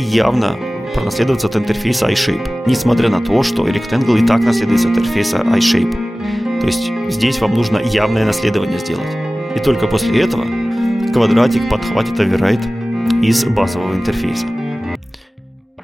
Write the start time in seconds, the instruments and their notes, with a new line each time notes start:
Already playing: harp A#3 C4 D#4 F4 G#4 A#4
0.11 cello G#3, harp C4
0.36 harp G#4
0.48 cello F3
0.61 harp C4
0.87 cello D4, harp G#4
1.12 cello F3, harp C4
1.50 cello G#3
1.63 harp G#4
1.88 cello C3, harp C4
2.13 harp G#4
2.26 cello F3
2.39 harp C4
2.64 cello D3, harp A#4
2.88 cello F3, harp A#3
3.27 cello F3
3.41 harp G#4
3.65 harp A#3, cello D#4
3.92 harp G#4
4.03 cello F3
4.17 harp A#3
4.41 cello G4, harp G#4
4.67 cello F3, harp A#3
5.05 cello D#4
5.19 harp G#4
5.43 cello F3, harp A#3
5.70 harp G#4
5.81 cello F3
5.94 harp A#3
6.20 cello G#3, harp G#4
6.45 cello F3, harp C4
6.83 cello F3
6.96 harp G#4
7.20 cello C4, harp C4
7.47 harp G#4
7.58 cello F3
7.72 harp C4
7.96 cello F4, harp G#4
8.21 cello F3, harp C4
8.60 cello C4
8.73 harp G#4
8.98 cello D#3, harp C4
9.24 harp G#4
9.36 cello F3
9.50 harp C4
9.74 cello F3, harp A#4
10.00 cello F3, harp A#3
10.38 cello F3
10.52 harp G4
10.77 cello G3, harp A#3
11.02 harp G4
11.14 cello F3
11.28 harp A#3
11.52 cello C4, harp G4
11.77 cello F3, harp A#3
12.16 cello G3
12.30 harp G4
12.54 cello A#2, harp A#3
12.81 harp G4
12.92 cello F3
13.05 harp A#3
13.30 cello C3, harp A#4
13.55 cello F2, harp A#3
13.81 cello F3
14.07 harp G4
14.19 cello F3
14.32 harp D4
14.57 cello D3, harp G4
14.82 cello F2, harp D4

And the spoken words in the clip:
явно пронаследоваться от интерфейса iShape, несмотря на то, что Rectangle и так наследуется от интерфейса iShape. То есть здесь вам нужно явное наследование сделать. И только после этого квадратик подхватит override из базового интерфейса.